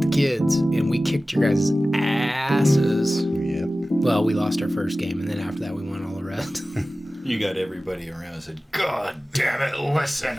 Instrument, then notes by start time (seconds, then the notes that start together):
tine electric piano
Already playing: D3 F3 A3 C4 E4
0.39 D3 F3 A3 C4 E4
1.35 D3 G3 A#3 D4 G4
2.49 D3 G3 A#3 D4 G4
2.63 F3 A3 C4 E4 G4
3.90 F3 A3 C4 D4 E4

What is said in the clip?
the kids, and we kicked your guys' asses. Yep. Well, we lost our first game, and then after that, we won all the rest. You got everybody around and said, God damn it, listen